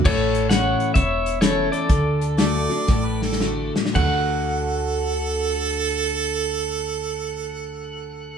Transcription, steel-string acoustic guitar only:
0.05 0.92 A2 medium
0.49 0.94 E3 medium
0.49 0.94 A3 medium
0.49 0.94 C#4 medium
0.49 0.94 E4 medium
0.95 1.86 E2 medium
1.41 1.87 E3 soft
1.41 1.88 A3 medium
1.41 1.88 C#4 medium
1.41 1.88 E4 soft
1.89 2.36 D3 loud
2.37 2.69 D3 medium
2.37 2.69 A3 medium
2.37 2.70 D4 medium
2.37 2.68 F#4 medium
2.69 2.88 D4 soft
2.69 2.87 F#4 medium
2.88 3.91 A2 medium
3.40 3.74 D3 medium
3.40 3.75 A3 medium
3.40 3.75 D4 medium
3.40 3.74 F#4 medium
3.75 3.94 D4 soft
3.75 3.94 F#4 soft
3.93 8.38 D3 medium
3.93 8.38 A3 medium
3.93 8.38 D4 medium
3.93 8.38 F#4 loud

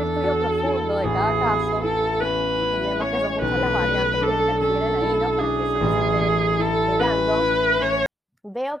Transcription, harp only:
0.00 1.06 E2 soft
0.00 1.42 B3 soft
0.00 1.06 D4 soft
0.00 0.63 E4 soft
0.00 1.70 A4 soft
0.23 1.06 F#4 soft
0.64 1.82 E4 soft
1.03 3.45 A1 soft
1.44 5.34 B3 soft
1.83 2.60 E4 soft
2.22 2.99 C#4 soft
2.61 5.00 E4 soft
3.00 4.59 C#4 soft
3.41 5.82 B1 medium
3.81 6.17 A3 soft
4.21 5.40 D4 soft
4.61 6.99 C#4 soft
5.01 6.58 E4 soft
5.41 5.83 D4 soft
5.81 8.06 A1 medium
6.19 8.06 A3 soft
6.59 7.39 E4 soft
7.00 7.79 C#4 medium
7.40 8.06 E4 soft
7.80 8.06 C#4 soft

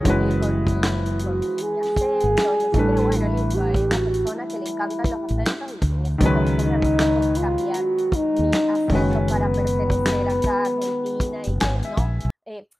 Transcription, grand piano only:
0.00 2.69 E3 medium
0.00 0.28 G#4 soft
0.00 0.28 C#5 medium
0.04 2.70 G#3 medium
0.04 2.71 C#4 medium
0.04 2.72 F#4 medium
0.10 2.73 B4 medium
2.72 5.77 E3 medium
2.72 5.78 A3 medium
2.72 5.79 D4 medium
2.77 5.80 G3 medium
2.77 5.80 B4 medium
6.18 8.85 D#3 medium
6.18 8.86 G#3 medium
6.18 8.86 C#4 medium
6.24 8.87 F#3 medium
6.24 8.88 B4 medium
8.88 11.92 D#3 medium
8.88 11.93 G#3 medium
8.88 11.94 C#4 medium
8.93 11.95 F#4 medium
8.93 11.96 B4 medium
11.61 11.82 G#5 medium
11.85 12.30 E5 medium

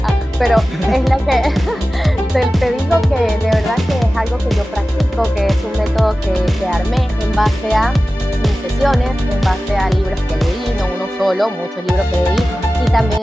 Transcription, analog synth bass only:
0.08 0.19 C2 loud
0.21 0.31 C2 medium
0.33 0.43 C2 medium
0.45 0.55 C2 medium
0.58 0.68 C2 loud
0.82 0.92 C2 medium
0.95 1.05 C2 medium
1.07 1.17 A#1 loud
1.19 1.29 C2 medium
1.31 1.41 C2 medium
1.44 1.54 C2 medium
1.56 1.66 C2 loud
1.81 1.91 C2 loud
1.93 2.03 C2 medium
2.05 2.15 F2 loud
2.17 2.28 C2 medium
2.30 2.40 F2 medium
2.42 2.52 F2 medium
2.54 2.64 F2 loud
2.79 2.89 F2 medium
2.91 3.01 F2 medium
3.04 3.14 F2 loud
3.16 3.26 F2 medium
3.28 3.38 C2 medium
3.40 3.50 F2 medium
3.53 3.63 F2 loud
3.77 3.87 F2 medium
3.90 4.00 F2 medium
4.02 4.12 C2 loud
4.14 4.24 C2 medium
4.26 4.37 C2 medium
4.39 4.49 C2 medium
4.51 4.61 C2 loud
4.76 4.86 C2 medium
4.88 4.98 C2 medium
5.00 5.10 A#1 loud
5.12 5.23 C2 medium
5.25 5.35 C2 loud
5.37 5.47 C2 medium
5.49 5.59 C2 loud
5.74 5.84 C2 medium
5.86 5.96 C2 medium
5.99 6.09 A1 loud
6.11 6.21 G1 medium
6.23 6.33 A1 medium
6.36 6.46 A1 medium
6.48 6.58 A1 loud
6.72 6.82 A1 medium
6.85 6.95 A1 medium
6.97 7.07 A1 loud
7.09 7.19 A1 medium
7.21 7.32 A1 loud
7.34 7.44 A1 medium
7.46 7.56 A1 loud
7.71 7.81 A1 medium
7.83 7.93 A1 medium
7.95 8.05 G1 loud
8.08 8.18 G1 medium
8.20 8.30 G1 medium
8.32 8.42 G1 medium
8.45 8.55 G1 loud
8.69 8.79 G1 medium
8.81 8.91 G1 medium
8.94 9.04 F1 loud
9.06 9.16 G1 medium
9.18 9.28 G1 medium
9.31 9.41 G1 medium
9.43 9.53 G1 loud
9.67 9.78 G1 medium
9.80 9.90 G1 medium
9.92 10.02 G1 loud
10.04 10.14 F1 medium
10.17 10.27 G1 medium
10.29 10.39 G1 medium
10.41 10.51 G1 loud
10.66 10.76 G1 medium
10.78 10.88 G1 medium
11.89 11.99 D2 loud
12.01 12.11 D2 medium
12.13 12.23 D2 medium
12.26 12.36 D2 medium
12.38 12.48 D2 loud
12.63 12.73 D2 medium
12.75 12.85 D2 medium
12.87 12.97 C2 loud
12.99 13.10 D2 medium
13.12 13.18 D2 loud

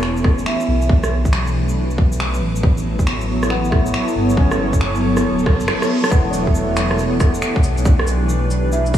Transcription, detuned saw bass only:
0.00 0.45 E1 loud
0.68 2.41 B1 medium
2.42 2.62 A1 medium
2.63 3.93 A1 loud
4.16 5.26 G1 medium
5.24 5.48 D1 medium
5.46 5.62 B1 loud
5.61 5.68 F#1 loud
6.11 7.41 E1 loud
7.63 8.98 B1 medium

